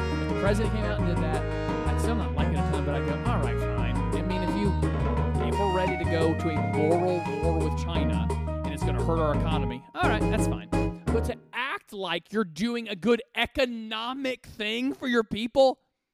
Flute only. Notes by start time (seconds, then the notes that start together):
5.53 A#5
5.88 F#5
6.05 D#5
6.39 F5
6.74 F#5
6.92 G#5
6.96 F#5 G#5
7.08 G#5
10.04 G#5
10.22 G#5
10.38 G#5
10.73 G#5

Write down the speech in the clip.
If the president came out and did that, I'd still not like it a ton, but I'd go, all right, fine. I mean, if you if we're ready to go to a moral war with China and it's going to hurt our economy, all right, that's fine. But to act like you're doing a good economic thing for your people,